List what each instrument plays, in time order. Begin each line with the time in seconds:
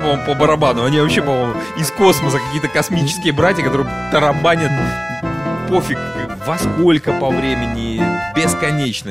Already playing: double bass D#2, bandoneon C#5 E5
0.15 bandoneon D#5 F#5
0.38 double bass D#2, nylon-string guitar E3 A3 C4 E4, bandoneon C#5 E5
0.61 double bass E2, bandoneon A4 D5
0.73 bandoneon A4 C5
0.85 bandoneon G#4 B4
0.96 bandoneon B4 D5
1.07 double bass E2, nylon-string guitar B2 D3 G#3 B3 E4
1.19 bandoneon C5 E5
1.30 bandoneon C5 E5
1.41 bandoneon B4 D5
1.52 nylon-string guitar E3 A3 C4 E4, bandoneon A4 C5
1.99 violin C6
2.22 nylon-string guitar E3 A3 C4 E4, violin B5
2.46 violin A5
2.68 violin G#5
2.91 nylon-string guitar E3 A3 C4 E4, violin A5
3.38 double bass E2, nylon-string guitar B2 D3 G3 B3 E4, bandoneon B4 D5
3.61 double bass B1, nylon-string guitar B2 D3 G3 B3 E4
3.86 bandoneon E5 G5
4.30 double bass E2, nylon-string guitar B2 E3 G#3 B3 E4, bandoneon E5 G#5
4.44 bandoneon F5 A5
4.55 bandoneon E5 G#5
4.77 double bass B1, nylon-string guitar B2 E3 G#3 B3 E4
5.22 double bass A1, nylon-string guitar E3 A3 C4 E4, bandoneon A4 C5
5.45 double bass E1, nylon-string guitar E3 A3 C4 E4
5.71 bandoneon A4 D5
5.84 bandoneon A4 C5
5.94 bandoneon B4 E5
6.14 double bass G#1, nylon-string guitar G#3 B3 E4
6.28 bandoneon D5 F5
6.40 bandoneon C5 E5
6.51 bandoneon C5 E5
6.60 double bass G#1, nylon-string guitar G#3 B3 E4
7.06 double bass F2, nylon-string guitar C3 F3 A3 C4 F4, bandoneon F5 A5
7.29 double bass C2, nylon-string guitar C3 F3 A3 C4 F4, bandoneon E5 G#5
7.97 double bass F2, nylon-string guitar F3 A3 D4 F4, bandoneon F5 A5
8.34 bandoneon D5 F5
8.44 double bass F2, nylon-string guitar F3 A3 D4 F4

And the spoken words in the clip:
по-моему, по барабану, они вообще, по-моему, из космоса какие-то космические братья, которые тарабанят пофиг во сколько по времени, бесконечно.